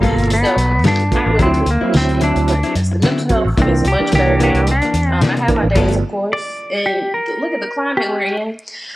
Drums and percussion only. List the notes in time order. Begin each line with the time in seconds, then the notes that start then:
0.03 kick, closed hi-hat
0.18 closed hi-hat
0.30 closed hi-hat
0.45 closed hi-hat
0.58 closed hi-hat
0.84 snare, closed hi-hat
1.00 closed hi-hat
1.12 kick, closed hi-hat
1.39 kick, closed hi-hat
1.54 closed hi-hat
1.66 closed hi-hat
1.94 snare, closed hi-hat
2.09 closed hi-hat
2.21 closed hi-hat
2.36 closed hi-hat
2.48 closed hi-hat
2.63 closed hi-hat
2.75 closed hi-hat
3.02 snare, closed hi-hat
3.29 kick, closed hi-hat
3.58 kick, closed hi-hat
3.85 closed hi-hat
4.12 snare, closed hi-hat
4.40 closed hi-hat
4.55 closed hi-hat
4.67 closed hi-hat
4.82 closed hi-hat
4.94 closed hi-hat
5.21 snare, closed hi-hat
5.37 closed hi-hat
5.48 kick, closed hi-hat
5.76 kick, closed hi-hat, crash
5.91 closed hi-hat